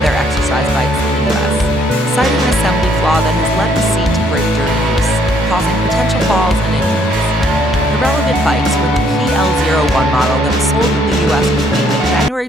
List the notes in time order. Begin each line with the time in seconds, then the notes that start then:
0.02 D3 A3 A4 C#5
0.06 D2 A3 D4 F#4, kick, open hi-hat
0.36 G#4, kick, open hi-hat
0.68 D2 A4, open hi-hat
0.97 D2 D3 A3 D4, open hi-hat
1.27 D2 B4 D5, snare, open hi-hat
1.60 D2, kick, open hi-hat
1.89 B2 D3 A3 D4 A4 B4, open hi-hat
2.20 D2 D3 A3 D4 F#4 G#4, snare
2.38 snare
2.51 A1 A2 E3 A3 C#4 A4 C#5, kick, open hi-hat
2.55 E4
2.83 G#4, kick, open hi-hat
3.13 A1 A4, open hi-hat
3.43 A1 A2 E3 A3 E5, open hi-hat
3.75 A1 B4 E5, snare, open hi-hat
4.06 E2, kick, open hi-hat
4.35 A1 A2 E3 A3 A4 B4, open hi-hat
4.67 A1 E3 A3 C#4 E4 G#4, open hi-hat
4.71 A2
4.96 A1 A2 E3 A3 A4 C#5, kick, open hi-hat
5.00 A3 C#4 E4
5.27 G#4, kick, open hi-hat
5.58 A1 A4, open hi-hat
5.89 A1 A2 E3 A3 E5, open hi-hat
6.19 A1 B4 C#5, snare, open hi-hat
6.51 A1, kick, open hi-hat
6.81 F#2 A2 E3 A3 A4 C#5, open hi-hat
7.11 A1 E3 A3 C#4 E4 G#4, open hi-hat
7.15 A2
7.40 D2 D3 A3 D4 F#4 A4 C#5, kick, open hi-hat
7.44 D4
7.51 D5
7.73 G#4, kick, open hi-hat
8.03 D2 A4 E5, open hi-hat
8.33 D2 D3 A3 D4 F#5, open hi-hat
8.62 D2 B4 F#5, snare, open hi-hat
8.94 A2 F#5, kick, open hi-hat
9.25 D2 D3 A3 D4 A4 B4, open hi-hat
9.43 snare
9.57 D2 D3 A3 D4 F#4 G#4, open hi-hat
9.87 D2 D3 A3 D4 F#4 A4 C#5, kick, snare
10.18 G#4, snare
10.48 D2 A4, snare
10.79 D2 D3 A3 D4 A4, snare
11.10 D2 B4, snare
11.27 snare
11.42 D2, snare
11.57 snare
11.71 B2 D3 A3 D4 A4 C#5, snare
11.89 snare
12.00 D2 A3 D4 F#4 G#4 F#5, snare
12.04 D3
12.19 snare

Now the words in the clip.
their exercise bikes in the US, citing an assembly flaw that has led the seat to break during use, causing potential falls and injuries. The relevant bikes were the PL01 model that was sold in the US between January